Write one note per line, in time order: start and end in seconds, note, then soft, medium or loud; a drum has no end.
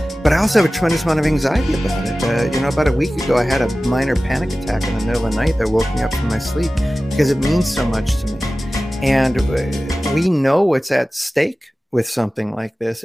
0.00 0.21 G#1 medium
0.00 1.20 F3 medium
0.00 0.10 F#3 medium
0.00 1.18 F#3 medium
0.00 0.11 C#4 medium
0.00 1.19 C#4 medium
0.00 0.11 F4 medium
0.00 0.10 A#4 medium
0.00 1.20 A#4 medium
0.00 0.29 C#5 loud
0.10 0.44 C#4 soft
0.10 0.43 F4 soft
0.10 0.42 A#4 medium
0.10 shaker medium
0.25 0.40 F#1 medium
0.25 1.24 F#5 loud
0.25 kick medium
0.25 closed hi-hat medium
0.25 shaker medium
0.43 0.55 C#2 medium
0.43 0.57 C#4 soft
0.43 0.58 F4 soft
0.43 0.57 A#4 soft
0.43 shaker soft
0.58 0.75 F#3 medium
0.58 0.76 C#4 medium
0.58 0.75 F4 medium
0.58 0.73 A#4 medium
0.58 cross-stick loud
0.58 closed hi-hat medium
0.58 shaker medium
0.75 0.88 A#1 medium
0.75 0.89 C#4 soft
0.75 0.90 F4 soft
0.75 0.90 A#4 soft
0.75 shaker soft
0.89 1.16 G#1 medium
0.89 1.21 F#3 medium
0.89 1.22 C#4 medium
0.89 1.23 A#4 medium
0.89 cross-stick medium
0.89 closed hi-hat medium
0.89 shaker medium
1.09 shaker soft
1.22 1.37 F1 medium
1.22 1.52 F#3 medium
1.22 1.53 F#3 medium
1.22 1.53 C#4 soft
1.22 1.54 C#4 medium
1.22 1.55 F4 soft
1.22 1.55 F4 medium
1.22 1.56 A#4 medium
1.22 1.55 A#4 medium
1.22 closed hi-hat soft
1.22 shaker soft
1.41 shaker soft
1.53 1.96 F#1 medium
1.53 4.11 F#3 medium
1.53 1.85 F#3 medium
1.53 4.12 C#4 medium
1.53 1.86 C#4 medium
1.53 1.87 F4 medium
1.53 4.13 F4 medium
1.53 1.88 A#4 medium
1.53 kick loud
1.53 crash medium
1.58 4.14 A#4 medium
1.74 shaker soft
1.86 2.18 F#3 medium
1.86 2.19 C#4 medium
1.86 2.19 F4 medium
1.86 2.19 A#4 medium
1.86 2.25 F5 loud
1.86 closed hi-hat medium
1.86 shaker medium
2.06 2.18 F1 medium
2.06 shaker soft
2.19 2.46 C#2 medium
2.19 2.50 F#3 medium
2.19 2.51 C#4 medium
2.19 2.52 F4 medium
2.19 2.53 A#4 medium
2.19 cross-stick medium
2.19 closed hi-hat medium
2.19 shaker medium
2.23 2.57 C#5 loud
2.38 shaker soft
2.51 2.79 C2 medium
2.51 2.70 F#3 medium
2.51 2.71 C#4 medium
2.51 2.70 F4 medium
2.51 2.68 A#4 medium
2.51 3.11 A#4 loud
2.51 cross-stick medium
2.51 closed hi-hat medium
2.51 shaker medium
2.70 3.17 C#4 soft
2.70 3.18 F4 soft
2.70 3.18 A#4 medium
2.70 shaker medium
2.86 3.12 C#2 medium
2.86 kick medium
2.86 closed hi-hat medium
2.86 shaker medium
3.04 shaker soft
3.10 3.33 G#4 loud
3.18 3.44 F#1 medium
3.18 3.36 F#3 medium
3.18 3.36 C#4 medium
3.18 3.36 F4 medium
3.18 3.34 A#4 medium
3.18 cross-stick medium
3.18 closed hi-hat medium
3.18 shaker medium
3.31 3.54 F#4 medium
3.35 3.50 C#4 soft
3.35 3.51 F4 soft
3.35 3.51 A#4 medium
3.35 shaker soft
3.50 3.77 A#1 medium
3.50 3.81 F#3 medium
3.50 3.82 C#4 medium
3.50 3.83 F4 medium
3.50 3.84 A#4 medium
3.50 3.74 A#4 loud
3.50 cross-stick medium
3.50 closed hi-hat medium
3.50 shaker medium
3.69 shaker soft
3.75 3.99 G#4 medium
3.83 4.09 A#1 medium
3.83 4.01 F#3 medium
3.83 4.02 C#4 medium
3.83 4.01 F4 medium
3.83 3.99 A#4 medium
3.83 closed hi-hat soft
3.83 shaker soft
3.97 4.20 F4 medium
3.97 4.15 A#4 soft
4.02 4.14 C#4 soft
4.02 4.16 F4 soft
4.02 shaker soft
4.13 4.57 F#1 loud
4.13 6.72 F#3 medium
4.13 4.46 F#3 medium
4.13 6.72 C#4 medium
4.13 4.47 C#4 medium
4.13 6.73 F#4 medium
4.13 4.48 A#4 medium
4.13 kick medium
4.13 closed hi-hat medium
4.13 shaker medium
4.18 4.50 F#4 medium
4.18 6.74 A#4 medium
4.35 shaker medium
4.47 4.79 F#3 medium
4.47 4.79 C#4 medium
4.47 4.80 F4 medium
4.47 4.80 A#4 medium
4.47 closed hi-hat medium
4.47 shaker medium
4.67 5.75 G#1 medium
4.67 shaker medium
4.80 5.12 F#3 medium
4.80 5.12 C#4 medium
4.80 5.13 F4 medium
4.80 5.14 A#4 loud
4.80 cross-stick loud
4.80 closed hi-hat medium
4.80 shaker medium
4.99 shaker medium
5.13 5.32 F#3 medium
5.13 5.32 C#4 medium
5.13 5.31 F4 medium
5.13 5.30 A#4 medium
5.13 closed hi-hat medium
5.13 shaker medium
5.31 5.77 C#4 medium
5.31 5.78 F4 medium
5.31 5.79 A#4 medium
5.31 shaker medium
5.47 kick medium
5.47 closed hi-hat medium
5.47 shaker medium
5.65 shaker soft
5.78 6.05 F#1 medium
5.78 5.97 F#3 medium
5.78 5.97 C#4 medium
5.78 5.96 F4 medium
5.78 5.95 A#4 medium
5.78 6.11 F#5 loud
5.78 cross-stick medium
5.78 closed hi-hat medium
5.78 shaker medium
5.96 6.11 C#4 soft
5.96 6.11 F4 soft
5.96 6.12 A#4 medium
5.96 shaker medium
6.11 6.38 C#2 medium
6.11 6.43 F#3 medium
6.11 6.44 C#4 medium
6.11 6.45 F4 medium
6.11 6.45 A#4 medium
6.11 6.47 F5 loud
6.11 cross-stick medium
6.11 closed hi-hat medium
6.11 shaker medium
6.30 shaker soft
6.44 6.71 C2 medium
6.44 6.62 F#3 medium
6.44 6.63 C#4 medium
6.44 6.62 F4 medium
6.44 6.61 A#4 medium
6.44 7.02 D#5 loud
6.44 closed hi-hat soft
6.44 shaker soft
6.62 6.78 C#4 soft
6.62 6.77 F4 soft
6.62 6.77 A#4 medium
6.62 shaker soft
6.75 7.18 C#2 loud
6.75 7.09 C#3 medium
6.75 9.33 G#3 medium
6.75 7.10 G#3 medium
6.75 7.10 A#3 medium
6.75 9.34 C#4 medium
6.75 9.35 F4 medium
6.75 7.10 F4 medium
6.75 kick loud
6.75 closed hi-hat medium
6.75 shaker medium
6.80 9.36 A#4 medium
6.96 shaker soft
7.00 7.24 C#5 medium
7.10 7.42 C#3 medium
7.10 7.42 G#3 medium
7.10 7.43 A#3 medium
7.10 7.43 F4 medium
7.10 closed hi-hat medium
7.10 shaker medium
7.22 7.45 A#4 medium
7.28 7.40 C2 medium
7.28 shaker medium
7.42 7.69 G#1 medium
7.42 7.74 C#3 medium
7.42 7.75 G#3 medium
7.42 7.76 A#3 medium
7.42 7.76 F4 medium
7.42 7.66 D#5 loud
7.42 cross-stick medium
7.42 closed hi-hat medium
7.42 shaker medium
7.61 7.89 C#5 medium
7.61 shaker soft
7.75 8.09 F#1 medium
7.75 7.93 C#3 medium
7.75 7.94 G#3 medium
7.75 7.93 A#3 medium
7.75 7.92 F4 medium
7.75 cross-stick medium
7.75 closed hi-hat medium
7.75 shaker medium
7.87 8.08 A#4 medium
7.93 8.40 G#3 soft
7.93 8.41 A#3 medium
7.93 8.41 F4 medium
7.93 shaker medium
8.08 8.34 G#1 medium
8.08 8.38 C#5 medium
8.08 kick loud
8.08 closed hi-hat medium
8.08 shaker medium
8.27 shaker medium
8.40 8.67 F1 medium
8.40 8.58 C#3 medium
8.40 8.59 G#3 medium
8.40 8.59 A#3 medium
8.40 8.58 F4 medium
8.40 cross-stick loud
8.40 closed hi-hat medium
8.40 shaker medium
8.59 8.72 G#3 soft
8.59 8.73 A#3 medium
8.59 8.73 F4 medium
8.59 shaker medium
8.73 9.00 A#1 medium
8.73 9.04 C#3 medium
8.73 9.05 G#3 medium
8.73 9.06 A#3 medium
8.73 9.06 F4 medium
8.73 cross-stick medium
8.73 closed hi-hat medium
8.73 shaker medium
8.92 shaker soft
9.05 9.32 A#1 medium
9.05 9.24 C#3 medium
9.05 9.24 G#3 medium
9.05 9.24 A#3 medium
9.05 9.23 F4 medium
9.05 closed hi-hat soft
9.05 shaker soft
9.24 9.37 G#3 soft
9.24 9.38 A#3 medium
9.24 9.38 F4 medium
9.24 shaker soft
9.36 9.79 C#2 loud
9.36 9.70 C#3 medium
9.36 10.26 G#3 medium
9.36 9.71 G#3 loud
9.36 9.71 A#3 medium
9.36 10.26 C#4 medium
9.36 10.26 F4 medium
9.36 9.72 F4 medium
9.36 kick loud
9.36 closed hi-hat medium
9.36 shaker medium
9.41 10.26 A#4 medium
9.57 shaker soft
9.71 10.02 C#3 medium
9.71 10.03 G#3 medium
9.71 10.04 A#3 medium
9.71 10.04 F4 medium
9.71 closed hi-hat medium
9.71 shaker medium
9.89 10.26 D#2 medium
9.89 cross-stick medium
9.89 shaker medium
10.03 10.26 C#3 medium
10.03 10.26 G#3 medium
10.03 10.26 A#3 medium
10.03 10.26 F4 medium
10.03 10.24 F5 loud
10.03 cross-stick loud
10.03 closed hi-hat medium
10.03 shaker medium
10.22 shaker medium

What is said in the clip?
but I also have a tremendous amount of anxiety about it. Uh, you know, about a week ago, I had a minor panic attack in the middle of the night that woke me up from my sleep because it means so much to me. And uh, we know what's at stake with something like this.